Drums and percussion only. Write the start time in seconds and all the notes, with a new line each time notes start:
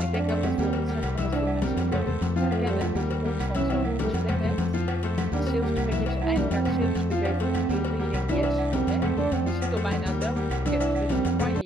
0.00 high conga, short guiro, maracas
0.14 cowbell, high conga, low agogo, long guiro, claves
0.29 cowbell, high conga
0.43 cowbell, high conga, low agogo, short guiro, claves
0.58 low agogo, short guiro
0.73 cowbell, high conga, long guiro
0.88 high conga, low agogo
1.03 cowbell, high conga, low timbale, low agogo, short guiro, claves
1.17 cowbell, high conga, short guiro
1.32 cowbell, high conga, low agogo, long guiro
1.47 high conga, low agogo, claves
1.62 cowbell, high conga, short guiro
1.77 cowbell, low agogo, short guiro
1.92 cowbell, high conga, low conga, low agogo, long guiro, claves
2.07 high conga, low conga
2.22 cowbell, high conga, low timbale, low agogo, short guiro
2.36 high conga, short guiro
2.51 cowbell, high conga, low agogo, long guiro, claves
2.67 cowbell, high conga
2.81 cowbell, high conga, low agogo, short guiro, claves
2.96 high conga, low agogo, short guiro
3.10 cowbell, high conga, long guiro
3.25 high conga, low agogo
3.40 cowbell, high conga, low timbale, low agogo, short guiro, claves
3.55 cowbell, high conga, short guiro
3.70 cowbell, high conga, low agogo, long guiro
3.85 high conga, low agogo, claves
3.99 cowbell, high conga, short guiro
4.14 cowbell, high conga, low agogo, short guiro
4.29 cowbell, high conga, low conga, low agogo, long guiro, claves
4.45 high conga, low conga
4.58 cowbell, high conga, low timbale, low agogo, short guiro
4.73 high conga, short guiro
4.88 cowbell, high conga, low agogo, long guiro, claves
5.03 cowbell, high conga
5.18 cowbell, high conga, low agogo, short guiro, claves
5.32 high conga, low agogo, short guiro
5.47 cowbell, high conga, long guiro
5.62 high conga, low agogo
5.77 cowbell, high conga, low agogo, short guiro, claves
5.92 cowbell, high conga, short guiro
6.06 cowbell, high conga, low agogo, long guiro
6.22 high conga, low agogo, claves
6.36 cowbell, high conga, short guiro
6.51 cowbell, high conga, low agogo, short guiro
6.65 cowbell, high conga, low conga, low agogo, long guiro, claves
6.82 high conga, low conga
6.95 cowbell, high conga, low agogo, short guiro
7.10 short guiro
7.25 cowbell, high conga, low agogo, long guiro, claves
7.40 cowbell, high conga
7.54 cowbell, high conga, low agogo, short guiro, claves
7.70 low agogo, short guiro
7.84 cowbell, high conga, long guiro
7.99 high conga, low agogo
8.14 cowbell, high conga, low timbale, low agogo, short guiro, claves
8.28 cowbell, high conga, short guiro
8.43 cowbell, high conga, low agogo, long guiro
8.58 high conga, low agogo, claves
8.73 cowbell, high conga, short guiro
8.87 cowbell, high conga, low agogo, short guiro
9.02 cowbell, high conga, low conga, low agogo, long guiro, claves
9.18 high conga, low conga
9.32 cowbell, high conga, low agogo, short guiro
9.46 high conga, short guiro
9.61 cowbell, high conga, low agogo, long guiro, claves, maracas
9.77 cowbell, high conga, maracas
9.91 cowbell, high conga, low agogo, short guiro, claves, maracas
10.06 high conga, low agogo, short guiro, maracas
10.21 cowbell, high conga, long guiro, maracas
10.36 high conga, low agogo, maracas
10.51 cowbell, high conga, low timbale, low agogo, short guiro, claves, maracas
10.66 cowbell, high conga, short guiro, maracas
10.80 cowbell, high conga, low agogo, long guiro, maracas
10.95 high conga, low agogo, claves, maracas
11.09 cowbell, high conga, short guiro, maracas
11.25 cowbell, high conga, low agogo, short guiro, maracas
11.39 cowbell, high conga, low conga, low agogo, long guiro, claves, maracas
11.56 high conga, low conga, maracas